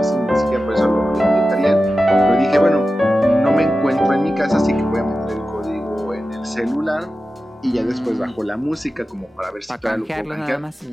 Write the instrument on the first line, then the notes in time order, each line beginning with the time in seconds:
upright piano
Already playing: F#3 A3 D4 D5
0.29 D2 C5
0.74 F#3 A3 D4 C5
1.20 F#3 A3 D4 E5
1.63 G2 D5
1.98 E5
2.08 G3 B3 D4 F#5
2.53 G3 B3 D4 D5
2.99 A2 C#5
3.22 D5
3.46 G3 B3 C#4 E5
3.98 G3 B3 C#4 G5
4.50 D2 A2 F#3 A3 D4 F#4 D5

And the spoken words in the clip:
así, ni siquiera por eso lo, intentarían. Pero dije, bueno, no me encuentro en mi casa, así que voy a meter el código en el celular y ya después mm. bajo la música como para ver si para lo puedo canjear